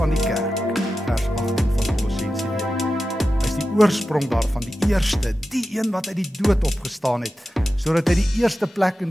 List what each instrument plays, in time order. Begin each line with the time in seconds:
Already playing: analog synth pad G2 G3 A#3 F4, ambient pad F4 A#4 E5 G5
0.16 closed hi-hat
0.20 closed hi-hat
0.23 closed hi-hat
0.36 closed hi-hat
0.57 closed hi-hat
0.77 snare, closed hi-hat
0.97 closed hi-hat
1.08 kick
1.17 closed hi-hat
1.38 closed hi-hat
1.48 closed hi-hat
1.58 analog synth pad C4 E4, kick, closed hi-hat
1.78 closed hi-hat
1.82 closed hi-hat
1.85 kick, closed hi-hat
1.99 closed hi-hat
2.19 closed hi-hat
2.39 closed hi-hat
2.59 closed hi-hat
2.80 closed hi-hat
3.00 closed hi-hat
3.10 closed hi-hat
3.20 kick, closed hi-hat
3.40 closed hi-hat
3.44 closed hi-hat
3.47 closed hi-hat
3.61 closed hi-hat
3.81 closed hi-hat
4.01 closed hi-hat
4.21 closed hi-hat
4.32 kick
4.42 closed hi-hat
4.62 closed hi-hat
4.72 closed hi-hat
4.82 kick, closed hi-hat
5.03 closed hi-hat
5.06 closed hi-hat
5.09 kick, closed hi-hat
5.23 closed hi-hat
5.43 closed hi-hat
5.63 closed hi-hat
5.84 closed hi-hat
6.04 closed hi-hat
6.24 closed hi-hat
6.35 closed hi-hat
6.44 kick, closed hi-hat
6.65 closed hi-hat
6.68 closed hi-hat
6.71 closed hi-hat
6.85 closed hi-hat
7.05 closed hi-hat
7.26 closed hi-hat
7.46 closed hi-hat
7.56 kick
7.66 closed hi-hat
7.86 closed hi-hat
7.97 closed hi-hat
8.07 kick, crash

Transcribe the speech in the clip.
van die kerk, vers 18 van Kolossense 1. Hy's die oorsprong daarvan, die eerste, die een wat uit die dood opgestaan het sodat hy die eerste plek in